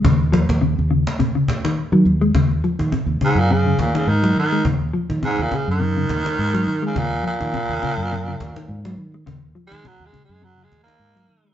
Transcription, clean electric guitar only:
X:1
M:4/4
L:1/16
Q:"Swing 16ths" 1/4=104
K:Ebdor
V:1 name="Clean electric guitar" clef=bass
D,2 F,2 C,2 D,2 C, D,2 E,2 G,2 A, | D,2 F,2 C,2 D,2 C, D,2 E,2 G,2 A, | D,2 F,2 C,2 D,2 C, D,2 E,2 G,2 A, | D,2 F,2 C,2 D,2 C, D,2 E,2 G,2 z |
D,2 F,2 C,2 D,2 C, D,2 E,2 G,2 A, |]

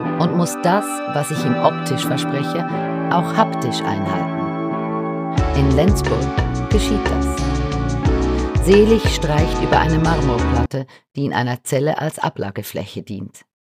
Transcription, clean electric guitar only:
X:1
M:4/4
L:1/8
Q:1/4=90
K:D
V:1 name="Clean electric guitar"
[E,B,DG] [B,DG]3 [E,B,DG]2 [E,B,DG]2 | [E,A,CG]4 [E,A,CG]2 [E,A,CG]2 | [D,A,CF] [A,CF]3 [A,CF]2 [D,A,CF]2 | [B,,A,^DF] [A,DF]3 [B,,A,DF]2 [B,,A,DF]2 |]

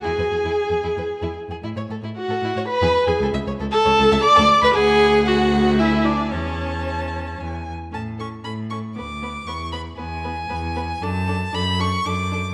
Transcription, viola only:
X:1
M:3/4
L:1/16
Q:1/4=115
K:A
V:1 name="Viola"
G8- G2 z2 | z4 F4 B3 G | z4 A4 d3 B | G4 F4 E2 D2 |
C8 z4 | C2 C2 C2 C2 B,2 B,2 | B,2 B,2 B,2 B,2 B,2 B,2 | D2 D2 D2 D2 D2 D2 |]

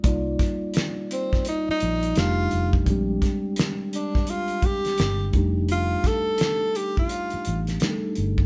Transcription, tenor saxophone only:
X:1
M:4/4
L:1/16
Q:"Swing 16ths" 1/4=85
K:Fdor
V:1 name="Tenor saxophone"
z6 C2 E E3 F3 z | z6 D2 F2 G4 z2 | F2 =A4 G F4 z4 z |]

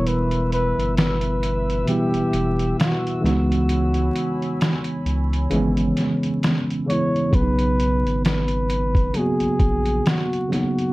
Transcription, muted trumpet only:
X:1
M:4/4
L:1/8
Q:"Swing 16ths" 1/4=66
K:B
V:1 name="Muted trumpet"
B B B2 =G2 F F- | F3 z4 c | B2 B2 G2 F F |]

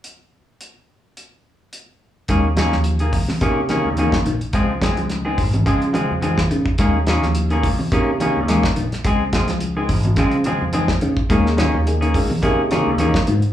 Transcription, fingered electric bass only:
X:1
M:4/4
L:1/16
Q:"Swing 16ths" 1/4=107
K:Dblyd
V:1 name="Fingered electric bass" clef=bass
z16 | E,,3 E,,3 D,, z C,3 E,,2 z B,,, z | D,,2 z D,,3 A,,,2 D,2 z F,,2 z D, z | E,,3 E,,3 D,, z C,3 E,,2 z B,,, z |
D,,2 z D,,3 A,,,2 D,2 z F,,2 z D, z | E,,3 E,,3 D,, z C,3 E,,2 z A,, z |]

